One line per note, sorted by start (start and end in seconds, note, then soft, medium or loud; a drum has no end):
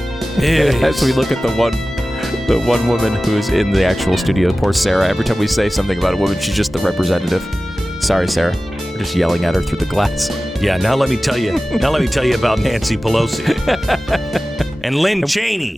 0.00 0.15 A#1 loud
0.00 0.74 A#2 medium
0.00 0.68 C3 medium
0.00 0.10 A#3 medium
0.00 4.71 A#3 medium
0.00 0.10 C4 medium
0.00 0.72 C4 medium
0.00 0.68 F4 medium
0.00 0.74 F4 medium
0.00 0.74 A#4 medium
0.00 0.44 C5 medium
0.00 0.43 C6 medium
0.10 0.20 A#3 medium
0.10 0.20 C4 medium
0.10 0.20 F4 medium
0.10 0.20 A#4 medium
0.21 0.40 A#1 loud
0.21 snare loud
0.21 closed hi-hat medium
0.21 tambourine medium
0.36 muted clean electric guitar stroke soft
0.47 0.65 A#1 loud
0.47 kick medium
0.47 open hi-hat medium
0.61 muted clean electric guitar stroke medium
0.71 0.90 C2 loud
0.71 1.44 C3 medium
0.71 4.72 C3 medium
0.71 0.87 G3 loud
0.71 0.93 A#3 medium
0.71 0.93 C4 medium
0.71 0.86 C4 medium
0.71 0.93 E4 medium
0.71 4.72 E4 medium
0.71 0.85 E4 loud
0.71 0.93 G4 medium
0.71 0.85 A#4 loud
0.71 0.93 C5 medium
0.71 0.86 C5 loud
0.71 0.86 C6 medium
0.71 kick loud
0.71 closed hi-hat medium
0.86 1.24 C5 medium
0.86 1.21 C6 medium
0.86 muted clean electric guitar stroke soft
0.97 1.26 C2 loud
0.97 1.79 A#3 medium
0.97 1.79 C4 medium
0.97 1.80 E4 medium
0.97 1.80 G4 medium
0.97 1.80 C5 medium
0.97 muted clean electric guitar stroke soft
0.97 closed hi-hat medium
1.11 1.21 G3 soft
1.11 1.21 C4 soft
1.11 1.21 E4 medium
1.11 1.20 A#4 medium
1.22 1.47 E5 loud
1.22 1.46 E6 loud
1.22 muted clean electric guitar stroke soft
1.22 snare loud
1.22 closed hi-hat medium
1.22 tambourine medium
1.36 1.46 G3 medium
1.36 1.47 C4 medium
1.36 1.47 E4 medium
1.36 1.48 A#4 medium
1.47 1.66 C2 medium
1.47 1.59 G3 medium
1.47 1.59 C4 medium
1.47 1.60 E4 medium
1.47 1.60 A#4 medium
1.47 4.22 E5 loud
1.47 4.21 E6 medium
1.47 closed hi-hat medium
1.61 muted clean electric guitar stroke soft
1.73 1.91 C2 loud
1.73 muted clean electric guitar stroke soft
1.73 kick medium
1.73 closed hi-hat medium
1.87 muted clean electric guitar stroke soft
1.97 2.16 C2 loud
1.97 2.12 G3 medium
1.97 2.60 A#3 medium
1.97 2.60 C4 medium
1.97 2.11 C4 medium
1.97 2.60 E4 medium
1.97 2.11 E4 loud
1.97 2.60 G4 medium
1.97 2.11 A#4 medium
1.97 2.61 C5 medium
1.97 kick medium
1.97 closed hi-hat medium
2.12 2.22 G3 medium
2.12 2.22 C4 medium
2.12 2.22 E4 medium
2.12 2.21 A#4 medium
2.23 2.42 C2 loud
2.23 snare loud
2.23 closed hi-hat medium
2.23 tambourine medium
2.37 muted clean electric guitar stroke medium
2.49 2.67 C2 loud
2.49 kick medium
2.49 open hi-hat medium
2.62 muted clean electric guitar stroke medium
2.73 2.92 C2 loud
2.73 3.45 C3 medium
2.73 2.88 G3 medium
2.73 2.94 A#3 medium
2.73 2.95 C4 medium
2.73 2.87 C4 medium
2.73 2.95 E4 medium
2.73 2.87 E4 medium
2.73 2.95 G4 medium
2.73 2.86 A#4 loud
2.73 2.95 C5 loud
2.73 closed hi-hat medium
2.88 muted clean electric guitar stroke soft
2.98 3.27 C2 loud
2.98 3.81 A#3 medium
2.98 3.81 C4 medium
2.98 3.81 E4 medium
2.98 3.81 G4 medium
2.98 3.81 C5 loud
2.98 muted clean electric guitar stroke soft
2.98 closed hi-hat medium
3.13 3.23 G3 medium
3.13 3.23 C4 medium
3.13 3.22 E4 medium
3.13 3.22 A#4 medium
3.24 snare loud
3.24 closed hi-hat medium
3.24 tambourine medium
3.37 3.48 G3 medium
3.37 3.48 C4 medium
3.37 3.48 E4 medium
3.37 3.49 A#4 medium
3.49 3.68 C2 medium
3.49 3.61 G3 medium
3.49 3.61 C4 medium
3.49 3.61 E4 medium
3.49 3.61 A#4 medium
3.49 kick medium
3.49 closed hi-hat medium
3.74 3.93 C2 medium
3.74 muted clean electric guitar stroke soft
3.74 kick medium
3.74 snare medium
3.88 muted clean electric guitar stroke medium
3.88 snare medium
3.99 4.18 C2 loud
3.99 4.13 G3 medium
3.99 4.62 A#3 medium
3.99 4.62 C4 medium
3.99 4.13 C4 medium
3.99 4.62 E4 medium
3.99 4.12 E4 medium
3.99 4.62 G4 medium
3.99 4.12 A#4 loud
3.99 4.62 C5 loud
4.13 4.23 G3 soft
4.13 4.23 C4 medium
4.13 4.23 E4 medium
4.13 4.23 A#4 medium
4.13 high tom medium
4.25 4.43 C2 loud
4.25 mid tom loud
4.38 muted clean electric guitar stroke soft
4.50 4.69 C2 loud
4.50 floor tom loud
4.64 muted clean electric guitar stroke soft
4.64 floor tom loud
4.75 4.94 D2 medium
4.75 5.47 D3 medium
4.75 5.57 A3 medium
4.75 5.58 D4 medium
4.75 5.58 F4 medium
4.75 5.00 A4 medium
4.75 5.58 C5 medium
4.75 kick loud
4.75 crash medium
5.01 5.29 D2 medium
5.01 5.72 A4 medium
5.01 closed hi-hat medium
5.26 snare loud
5.26 closed hi-hat medium
5.40 closed hi-hat soft
5.51 5.69 D2 medium
5.51 kick medium
5.51 closed hi-hat medium
5.76 5.95 D2 medium
5.76 6.02 C5 medium
5.76 kick medium
5.76 closed hi-hat medium
6.01 6.20 D2 medium
6.01 6.64 A3 medium
6.01 6.64 D4 medium
6.01 6.64 F4 medium
6.01 6.64 C5 medium
6.01 6.52 D5 loud
6.01 kick medium
6.01 closed hi-hat medium
6.27 6.45 D2 loud
6.27 snare loud
6.27 closed hi-hat medium
6.52 6.70 D2 medium
6.52 6.59 C5 medium
6.52 kick medium
6.52 closed hi-hat medium
6.77 6.95 E2 loud
6.77 7.49 E3 medium
6.77 7.59 G3 medium
6.77 7.59 D4 medium
6.77 7.59 E4 medium
6.77 7.60 A#4 medium
6.77 7.18 D5 loud
6.77 closed hi-hat medium
7.02 7.31 E2 medium
7.02 closed hi-hat medium
7.21 7.28 C5 medium
7.27 7.74 A#4 medium
7.27 snare loud
7.27 closed hi-hat medium
7.53 7.71 E2 medium
7.53 kick medium
7.53 closed hi-hat medium
7.78 7.96 E2 medium
7.78 8.25 A#4 medium
7.78 kick medium
7.78 closed hi-hat medium
8.03 8.21 E2 medium
8.03 8.53 G3 medium
8.03 8.52 D4 medium
8.03 8.54 E4 medium
8.03 8.54 A4 medium
8.03 kick medium
8.03 closed hi-hat medium
8.28 8.47 E2 loud
8.28 8.65 G4 medium
8.28 snare loud
8.28 closed hi-hat medium
8.53 8.90 D2 loud
8.53 9.25 D3 medium
8.53 9.36 A3 medium
8.53 9.36 D4 medium
8.53 9.36 F4 medium
8.53 9.36 C5 medium
8.53 kick loud
8.53 closed hi-hat medium
8.79 9.03 A4 loud
8.79 closed hi-hat medium
9.04 9.32 D2 medium
9.04 9.76 A4 medium
9.04 closed hi-hat medium
9.29 snare loud
9.29 closed hi-hat medium
9.54 9.73 D2 medium
9.54 kick medium
9.54 closed hi-hat medium
9.80 9.98 D2 medium
9.80 10.05 C5 medium
9.80 kick medium
9.80 closed hi-hat medium
9.94 closed hi-hat medium
10.05 10.23 D2 medium
10.05 10.54 A3 medium
10.05 10.55 D4 medium
10.05 10.56 F4 medium
10.05 10.12 A#4 medium
10.05 10.52 D5 loud
10.05 kick medium
10.05 closed hi-hat medium
10.12 10.59 C5 medium
10.30 10.49 D2 loud
10.30 snare loud
10.30 closed hi-hat medium
10.55 10.92 C#2 loud
10.55 11.27 C#3 medium
10.55 11.37 A3 medium
10.55 11.38 E4 medium
10.55 11.38 G4 medium
10.55 10.81 C#5 loud
10.55 11.38 C#5 medium
10.55 kick loud
10.55 closed hi-hat medium
10.80 11.32 A4 medium
10.80 closed hi-hat medium
11.06 11.34 C#2 medium
11.06 closed hi-hat medium
11.31 11.57 E5 loud
11.31 snare loud
11.31 closed hi-hat medium
11.56 11.75 C#2 medium
11.56 11.81 D5 loud
11.56 closed hi-hat medium
11.81 12.00 C#2 medium
11.81 12.28 C#5 loud
11.81 kick medium
11.81 closed hi-hat medium
12.06 12.25 C#2 medium
12.06 12.69 A3 medium
12.06 12.69 E4 medium
12.06 12.69 G4 medium
12.06 12.14 C5 medium
12.06 kick medium
12.06 closed hi-hat medium
12.14 12.72 C#5 medium
12.32 12.50 C#2 medium
12.32 12.68 A4 medium
12.32 snare loud
12.32 closed hi-hat medium
12.57 12.75 C#2 loud
12.57 kick medium
12.57 open hi-hat medium
12.82 13.01 D2 loud
12.82 13.54 D3 medium
12.82 12.97 F3 medium
12.82 13.64 A3 medium
12.82 12.96 C4 medium
12.82 13.64 D4 medium
12.82 12.95 D4 medium
12.82 13.65 F4 medium
12.82 12.89 A4 medium
12.82 12.95 A4 medium
12.82 13.65 C5 medium
12.82 kick loud
12.82 closed hi-hat medium
12.96 muted clean electric guitar stroke soft
13.07 13.36 D2 medium
13.07 13.57 A4 medium
13.07 muted clean electric guitar stroke soft
13.07 closed hi-hat medium
13.21 13.31 F3 soft
13.21 13.31 C4 soft
13.21 13.31 D4 medium
13.21 13.31 A4 medium
13.33 snare loud
13.33 closed hi-hat medium
13.46 13.56 F3 medium
13.46 13.57 C4 medium
13.46 13.57 D4 medium
13.46 13.58 A4 medium
13.46 closed hi-hat soft
13.57 13.76 D2 medium
13.57 13.69 F3 medium
13.57 13.69 C4 medium
13.57 13.70 D4 medium
13.57 13.70 A4 medium
13.57 13.81 A#4 medium
13.57 kick medium
13.57 closed hi-hat medium
13.72 muted clean electric guitar stroke soft
13.83 14.01 D2 loud
13.83 14.08 C5 loud
13.83 muted clean electric guitar stroke soft
13.83 kick medium
13.83 closed hi-hat medium
13.97 muted clean electric guitar stroke soft
14.08 14.27 D2 loud
14.08 14.22 F3 medium
14.08 14.70 A3 medium
14.08 14.22 C4 medium
14.08 14.70 D4 medium
14.08 14.21 D4 medium
14.08 14.71 F4 medium
14.08 14.21 A4 medium
14.08 14.71 C5 medium
14.08 14.59 D5 loud
14.08 kick medium
14.08 closed hi-hat medium
14.22 14.32 F3 soft
14.22 14.32 C4 soft
14.22 14.32 D4 medium
14.22 14.31 A4 medium
14.33 14.52 D2 loud
14.33 snare loud
14.33 closed hi-hat medium
14.47 muted clean electric guitar stroke soft
14.59 14.77 D2 medium
14.59 14.66 C5 medium
14.59 kick medium
14.59 closed hi-hat medium
14.72 muted clean electric guitar stroke soft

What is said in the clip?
As we look at the one, the one woman who's in the actual studio, poor Sarah. Every time we say something about a woman, she's just the representative. Sorry, Sarah. We're just yelling at her through the glass. Yeah, now let me tell you. Now let me tell you about Nancy Pelosi and Lynn Cheney.